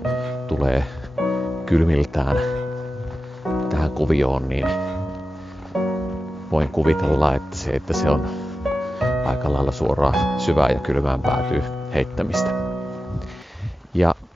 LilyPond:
<<
  \new Staff \with { instrumentName = "Grand piano" } { \time 6/8 \key b \lydian \tempo 4. = 54 dis''4. cis''4. | b'4. fis'4. | dis''4. cis''4. | ais'4. fis'4 cis''8 |
dis''4. gis''4. | fis''4. dis''4 r8 | }
  \new Staff \with { instrumentName = "Grand piano" } { \clef bass \time 6/8 \key b \lydian b,4. <fis b dis'>4. | b,4. <fis b dis'>4. | fis,4. <fis ais fis'>4. | fis,4. <fis ais>4. |
b,4. <fis b fis'>4. | b,4. <fis b fis'>4. | }
>>